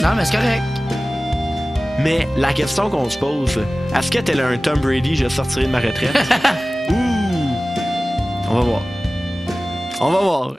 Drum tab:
RD |x-x-x-x-x-x-x-x-|x-x-x-x-x-x-x-x-|x-x-x-x-x-x-x-x-|
SD |----o--o----o---|----o-------o---|----o--o----o---|
BD |o-----o-o-o-----|o-----o-o-o-----|o-----o-o-o-----|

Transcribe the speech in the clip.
Non, mais c'est correct. Mais la question qu'on se pose, est-ce que tel un Tom Brady, je sortirai de ma retraite? Ouh! On va voir. On va voir.